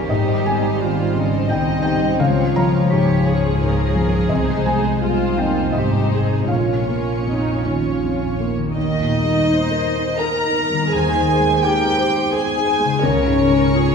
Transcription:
Already playing: felt piano A#1 D#2 F2 A#3 D#5 F5, harp A#2 A#3 C#4 A#4 D#5, viola section G3, cello section G4
0.09 double bass section G#1, harp G#2, felt piano G#2 D#5, violin section D#4 C5
0.46 harp G3, felt piano G3 G#5
0.80 felt piano D#3, violin section C4, harp D#4, cello section F4
1.15 felt piano C#3, cello section D#4, harp C6
1.49 double bass section C2, felt piano D#3 G5, harp D#4, cello section D#4, violin section D#5
1.82 harp G3, felt piano G3 G5
2.19 double bass section C#2, felt piano C#2 F5, harp C#3, viola section F3, cello section F4, violin section C#5
2.56 felt piano F3 A#5, harp G#3
2.90 felt piano G#2, violin section C#4 C#5, harp F4, cello section G4
3.25 violin section C#4, cello section G#4
3.59 felt piano G#2 C#5, harp F4, violin section A#4
3.94 felt piano F3, harp G#3
4.29 felt piano C2 D#5, double bass section C2, harp C3, viola section G#3, violin section D#4 C5
4.66 felt piano G#3 G#5
5.02 felt piano G3, viola section G#3, harp D#4, cello section F4, violin section F4 C5
5.36 felt piano F2 G5, viola section A#3, cello section D#4, harp D#5
5.72 double bass section G#1, felt piano G3 D#5, viola section C4, harp D#4, violin section D#4 C5, cello section G4
6.11 felt piano G#3, cello section G#4
6.48 double bass section A#1, felt piano A#1 F5, harp A#2, viola section A#3, violin section C#4 C#5, cello section F4
6.89 felt piano A#3, harp C#4
7.24 felt piano F2, viola section D#4, harp F4
7.62 felt piano D#2, viola section C#4, harp C#5
8.01 felt piano F2, viola section C#4, harp F4
8.38 viola section A#3, felt piano A#3, harp C#4
8.58 harp D#3
8.62 harp A#3
8.67 harp G4
8.71 double bass section D#2, cello section D#3, viola section D#4, harp D#5, violin section D#5
8.77 felt piano D#2
9.00 felt piano A#2
9.23 felt piano G3
9.46 felt piano D#4, violin section C5
9.71 felt piano A#4
9.96 felt piano D#4
10.19 viola section A#4, felt piano A#4, violin section A#4 A#5
10.46 felt piano D#4
10.69 felt piano G3
10.73 harp D#3
10.78 harp C4
10.82 harp D#4
10.87 viola section G#4, harp D#5, violin section G#5
10.91 double bass section D#2, felt piano D#2, cello section D#3, violin section C5
11.15 felt piano D#3
11.28 violin section C5
11.40 felt piano G#3
11.61 felt piano D#4, viola section G4, violin section A#4 G5
11.86 felt piano C5
11.98 violin section C5
12.08 felt piano D#4
12.32 viola section G#4, violin section G#4 G#5, felt piano C5
12.56 felt piano D#4
12.68 violin section C5
12.79 felt piano G#3
12.84 harp C#3
12.89 harp C#4
12.93 harp F4
12.98 cello section C#3, harp D#5
13.02 double bass section C#2, felt piano C#2, viola section C#4, violin section A#4 C#5
13.28 felt piano G#2
13.50 felt piano G#3
13.75 felt piano F4, violin section G#4

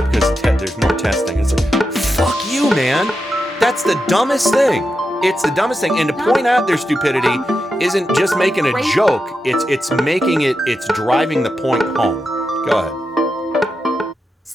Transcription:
Already playing: sub bass C2, ambient pad E4 D5 A#5
0.14 snare, closed hi-hat
0.21 sub bass G1, synth stab C4 E4 A#4 D5, open hi-hat
0.36 closed hi-hat
0.44 sub bass C2, synth stab C4 E4 A#4 E5, kick
0.59 closed hi-hat
0.67 open hi-hat
0.82 sub bass G1, synth stab C4 E4 A#4 D5, kick, closed hi-hat
0.90 cross-stick
1.05 kick, cross-stick, closed hi-hat
1.12 synth stab C4 E4 A#4 D5, open hi-hat
1.27 closed hi-hat
1.35 sub bass C2
1.50 closed hi-hat
1.58 sub bass G1, kick, open hi-hat
1.73 synth stab C4 E4 A#4 D5, snare, closed hi-hat
1.81 cross-stick
1.96 snare, closed hi-hat
2.03 sub bass G1, open hi-hat
2.18 sub bass E2, synth stab C4 E4 A#4 D5, closed hi-hat
2.26 synth stab A3 G4 D5, ambient pad F4, synth bell C6, downlifter
2.64 synth stab A3 F4 G4 D5
2.70 ambient pad G5, cross-stick
2.94 synth stab A3 F4 G4 D5, synth bell C6
3.09 ambient pad A5, cross-stick
3.32 synth bell E6
3.62 synth bell C6, cross-stick
3.85 synth stab A3 F4 G4 D5, synth bell C6
4.08 synth stab A3 F4 G4 F5
4.45 synth stab A3 F4 G4 D5, synth bell C6
4.53 cross-stick
4.68 synth bell A5, cross-stick
4.76 synth stab A3 F4 G4 D5
4.99 synth bell C6
5.21 synth bell A#5
5.44 synth bell A5, cross-stick
5.90 synth stab A3 F4 G4 D5, synth bell D6
6.27 synth stab A3 F4 G4 D5
6.35 cross-stick
6.58 synth stab A3 F4 G4 D5, synth bell D6
6.73 cross-stick
6.96 synth bell F6
7.26 synth bell D6, cross-stick
7.49 synth stab A3 F4 G4 D5, synth bell D6
7.71 synth stab A3 F4 G4 F5
8.09 synth stab A3 F4 G4 D5, synth bell D6
8.17 cross-stick
8.32 synth bell C6, cross-stick
8.40 synth stab A3 F4 G4 D5
8.62 synth bell D6
8.85 synth bell C6
9.08 synth bell A#5, cross-stick
9.53 synth stab C4 E4 A#4 D5, ambient pad E4, synth bell E6
9.81 ambient pad C5
9.91 synth stab C4 E4 A#4 D5
9.99 cross-stick
10.21 synth stab C4 E4 A#4 D5, ambient pad A#5, synth bell E6
10.36 cross-stick
10.59 synth bell G6
10.89 synth bell E6, cross-stick
11.12 synth stab C4 E4 A#4 D5, synth bell E6
11.35 synth stab C4 E4 A#4 E5
11.73 synth stab C4 E4 A#4 D5, synth bell E6
11.80 cross-stick
11.95 synth bell D6, cross-stick
12.03 synth stab C4 E4 A#4 D5
12.26 synth bell E6
12.49 synth bell D6
12.71 synth bell C6, cross-stick
13.17 synth stab C4 E4 A#4 D5, synth bell C6
13.54 synth stab C4 E4 A#4 D5
13.62 cross-stick
13.85 synth stab C4 E4 A#4 D5, synth bell C6
14.00 cross-stick

